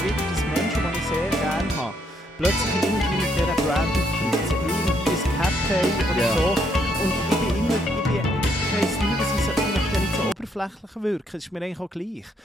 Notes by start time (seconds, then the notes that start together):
Already playing: C2 F2 F3 A3
0.00 B4
0.08 G4, kick
0.18 F2 E4 G4, ride
0.37 D2 G4 A4, kick, ride
0.55 F2 C3 A3 F5, snare, ride
0.73 E1 E2 E3 B3 D4 G4 E5, kick, ride
0.92 E1 G4 B4, ride
1.13 D4, ride
1.30 E3 E4 D5, snare, ride
1.43 G1
1.50 D4 B4, ride
1.60 kick
1.70 kick, crash
2.43 F#1 B4, kick, crash
2.50 A4
2.63 A4, snare
2.73 F#2
2.82 snare, open hi-hat
2.92 F#1
3.00 G#4 B4, kick
3.07 C#5
3.11 C#2 B4
3.19 C#5, open hi-hat
3.37 F#1 B4, kick
3.57 F#1 A4, snare, open hi-hat
3.75 G#1 A4 C#5, kick
3.95 A1, kick, open hi-hat
4.13 C#5
4.22 A2
4.32 B4, snare, open hi-hat
4.42 A1
4.50 C#5, kick
4.61 E2
4.68 A4, open hi-hat
4.87 A1 C#5, kick
5.06 A1 B4, snare, open hi-hat
5.24 C#2 A4, kick
5.42 E1 A4 B4, kick, crash
5.61 A4, snare
5.74 E2
5.81 A4, snare, open hi-hat
5.93 E1
6.00 G#4 B4, kick
6.10 B1
6.18 C#5, open hi-hat
6.37 E1 B4, kick, snare
6.55 E1 A4, snare, open hi-hat
6.74 E1 A4 C#5, kick
6.94 E1, open hi-hat
7.11 C#5, snare
7.22 E2
7.30 B4, snare, open hi-hat
7.41 E1
7.50 C#5, kick
7.59 E2
7.68 A4, snare
7.87 E1 C#5
8.05 E1 B4, mid tom
8.24 C#2 A4, floor tom
8.43 F#1 B4, kick, crash
8.48 A4
8.62 A4, snare
8.72 F#2
8.82 snare, open hi-hat
8.91 F#1
9.01 G#4 B4, kick
9.09 C#2
9.19 C#5, open hi-hat
9.37 F#1 B4, kick
9.57 F#1 A4 B4, snare, open hi-hat
9.76 G#1 A4 C#5, kick
9.94 A1, kick, open hi-hat
10.13 C#5, snare
10.23 A2 G#4